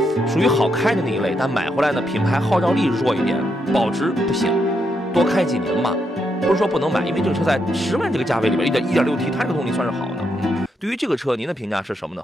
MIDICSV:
0, 0, Header, 1, 2, 480
1, 0, Start_track
1, 0, Key_signature, 2, "major"
1, 0, Tempo, 500835
1, 1104, Time_signature, 4, 2, 24, 8
1, 4944, Key_signature, 2, "minor"
1, 10214, End_track
2, 0, Start_track
2, 0, Title_t, "Nylon-string guitar"
2, 0, Program_c, 0, 24
2, 0, Note_on_c, 0, 51, 67
2, 0, Note_on_c, 0, 61, 60
2, 0, Note_on_c, 0, 67, 59
2, 0, Note_on_c, 0, 69, 63
2, 118, Note_off_c, 0, 51, 0
2, 147, Note_on_c, 0, 46, 71
2, 346, Note_off_c, 0, 61, 0
2, 348, Note_off_c, 0, 67, 0
2, 349, Note_off_c, 0, 69, 0
2, 382, Note_on_c, 0, 61, 70
2, 389, Note_on_c, 0, 67, 67
2, 390, Note_on_c, 0, 69, 70
2, 826, Note_off_c, 0, 61, 0
2, 827, Note_off_c, 0, 67, 0
2, 829, Note_off_c, 0, 69, 0
2, 870, Note_on_c, 0, 54, 58
2, 877, Note_on_c, 0, 61, 59
2, 882, Note_on_c, 0, 64, 63
2, 1082, Note_off_c, 0, 46, 0
2, 1110, Note_on_c, 0, 50, 64
2, 1789, Note_off_c, 0, 54, 0
2, 1793, Note_off_c, 0, 61, 0
2, 1794, Note_off_c, 0, 64, 0
2, 1832, Note_on_c, 0, 54, 62
2, 1836, Note_on_c, 0, 61, 64
2, 1841, Note_on_c, 0, 64, 61
2, 2043, Note_off_c, 0, 50, 0
2, 2067, Note_on_c, 0, 45, 73
2, 2510, Note_off_c, 0, 54, 0
2, 2512, Note_off_c, 0, 61, 0
2, 2514, Note_off_c, 0, 64, 0
2, 2553, Note_on_c, 0, 54, 58
2, 2556, Note_on_c, 0, 61, 61
2, 2559, Note_on_c, 0, 64, 67
2, 3002, Note_off_c, 0, 45, 0
2, 3010, Note_off_c, 0, 54, 0
2, 3011, Note_off_c, 0, 61, 0
2, 3013, Note_off_c, 0, 64, 0
2, 3033, Note_on_c, 0, 49, 71
2, 3036, Note_on_c, 0, 55, 55
2, 3039, Note_on_c, 0, 59, 56
2, 3044, Note_on_c, 0, 64, 59
2, 3338, Note_off_c, 0, 55, 0
2, 3342, Note_off_c, 0, 59, 0
2, 3342, Note_off_c, 0, 64, 0
2, 3510, Note_on_c, 0, 55, 58
2, 3517, Note_on_c, 0, 59, 57
2, 3522, Note_on_c, 0, 64, 62
2, 3830, Note_off_c, 0, 55, 0
2, 3833, Note_off_c, 0, 59, 0
2, 3836, Note_off_c, 0, 64, 0
2, 3965, Note_off_c, 0, 49, 0
2, 3986, Note_on_c, 0, 54, 78
2, 3991, Note_on_c, 0, 58, 58
2, 3993, Note_on_c, 0, 64, 64
2, 3999, Note_on_c, 0, 67, 63
2, 4189, Note_off_c, 0, 58, 0
2, 4191, Note_off_c, 0, 64, 0
2, 4192, Note_off_c, 0, 67, 0
2, 4216, Note_on_c, 0, 58, 64
2, 4221, Note_on_c, 0, 64, 65
2, 4226, Note_on_c, 0, 67, 70
2, 4902, Note_off_c, 0, 58, 0
2, 4904, Note_off_c, 0, 64, 0
2, 4907, Note_off_c, 0, 67, 0
2, 4922, Note_off_c, 0, 54, 0
2, 4935, Note_on_c, 0, 59, 66
2, 4937, Note_on_c, 0, 62, 57
2, 4939, Note_on_c, 0, 69, 50
2, 4946, Note_on_c, 0, 73, 62
2, 5249, Note_off_c, 0, 62, 0
2, 5251, Note_off_c, 0, 69, 0
2, 5254, Note_off_c, 0, 73, 0
2, 5422, Note_on_c, 0, 62, 52
2, 5425, Note_on_c, 0, 69, 58
2, 5429, Note_on_c, 0, 73, 58
2, 5876, Note_off_c, 0, 59, 0
2, 5904, Note_on_c, 0, 54, 73
2, 6105, Note_off_c, 0, 62, 0
2, 6105, Note_off_c, 0, 69, 0
2, 6108, Note_off_c, 0, 73, 0
2, 6148, Note_on_c, 0, 62, 65
2, 6152, Note_on_c, 0, 69, 61
2, 6156, Note_on_c, 0, 73, 71
2, 6588, Note_off_c, 0, 62, 0
2, 6590, Note_off_c, 0, 69, 0
2, 6592, Note_off_c, 0, 73, 0
2, 6624, Note_on_c, 0, 53, 61
2, 6631, Note_on_c, 0, 59, 64
2, 6635, Note_on_c, 0, 64, 63
2, 6840, Note_off_c, 0, 54, 0
2, 6868, Note_on_c, 0, 43, 68
2, 7306, Note_off_c, 0, 53, 0
2, 7309, Note_off_c, 0, 59, 0
2, 7312, Note_off_c, 0, 64, 0
2, 7347, Note_on_c, 0, 53, 55
2, 7353, Note_on_c, 0, 59, 53
2, 7358, Note_on_c, 0, 64, 62
2, 7803, Note_off_c, 0, 43, 0
2, 7833, Note_on_c, 0, 50, 75
2, 8028, Note_off_c, 0, 53, 0
2, 8029, Note_off_c, 0, 59, 0
2, 8033, Note_off_c, 0, 64, 0
2, 8070, Note_on_c, 0, 53, 67
2, 8075, Note_on_c, 0, 64, 69
2, 8077, Note_on_c, 0, 59, 67
2, 8510, Note_off_c, 0, 53, 0
2, 8510, Note_off_c, 0, 59, 0
2, 8512, Note_off_c, 0, 64, 0
2, 8545, Note_on_c, 0, 54, 66
2, 8552, Note_on_c, 0, 59, 55
2, 8553, Note_on_c, 0, 64, 67
2, 8765, Note_off_c, 0, 50, 0
2, 8790, Note_on_c, 0, 48, 68
2, 9227, Note_off_c, 0, 54, 0
2, 9228, Note_off_c, 0, 59, 0
2, 9230, Note_off_c, 0, 64, 0
2, 9271, Note_on_c, 0, 54, 57
2, 9276, Note_on_c, 0, 59, 58
2, 9278, Note_on_c, 0, 64, 62
2, 9723, Note_off_c, 0, 48, 0
2, 9752, Note_on_c, 0, 43, 73
2, 9950, Note_off_c, 0, 54, 0
2, 9951, Note_off_c, 0, 59, 0
2, 9953, Note_off_c, 0, 64, 0
2, 9987, Note_on_c, 0, 54, 66
2, 9995, Note_on_c, 0, 59, 60
2, 9999, Note_on_c, 0, 64, 72
2, 10214, Note_off_c, 0, 43, 0
2, 10214, Note_off_c, 0, 54, 0
2, 10214, Note_off_c, 0, 59, 0
2, 10214, Note_off_c, 0, 64, 0
2, 10214, End_track
0, 0, End_of_file